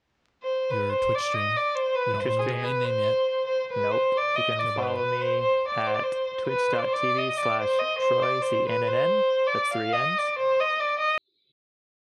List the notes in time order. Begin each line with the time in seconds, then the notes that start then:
0.43 C5
0.70 B4
0.89 C5
1.15 D5
1.33 D#5
1.56 D5
1.75 C5
1.95 B4
2.20 C5
2.39 G#4
2.64 B4
2.84 C5
3.46 C5
3.72 B4
3.91 C5
4.17 D5
4.35 D#5
4.59 D5
4.78 C5
4.82 B4
4.88 C5
4.95 B4
5.21 C5
5.41 C5
5.67 D5
5.87 C5
5.94 D5
6.03 C5
6.47 B4
6.73 C5
6.78 D5
6.82 C5
6.93 D5
7.18 D#5
7.37 D5
7.60 C5
7.79 D#5
7.98 C5
8.22 D5
8.42 C5
8.67 B4
8.87 C5
9.47 D5
9.73 F5
9.93 D#5
10.18 D5
10.38 C5
10.60 D#5
10.80 D5
10.98 D#5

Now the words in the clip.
Your Twitch stream. You don't Twitch own a stream. domain name yet. Nope. You can Goodbye. follow me at twitch.tv slash Troy, C N N N. That's three N's.